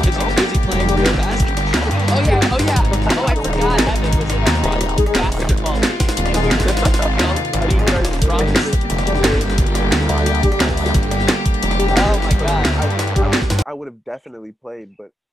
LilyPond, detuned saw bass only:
\new Staff \with { instrumentName = "Detuned saw bass" } { \clef bass \time 4/4 \key g \phrygian \tempo 4 = 176 g,,4 r4 f,,4 g,,4 | g,,4 d,8 g,4. r8 g,8 | aes,,4 r4 ees,,4 aes,,4 | aes,,4 ees,8 r2 r8 |
aes,,4 r4 ees,,4 aes,,4 | aes,,4 ees,8 r8 aes,,4. ees,,8 | g,,4 r4 f,,4 g,,4 | g,,4 d,8 r2 r8 |
g,,4 r4 f,,4 g,,4 | g,,4 d,8 g,4. r8 g,8 | }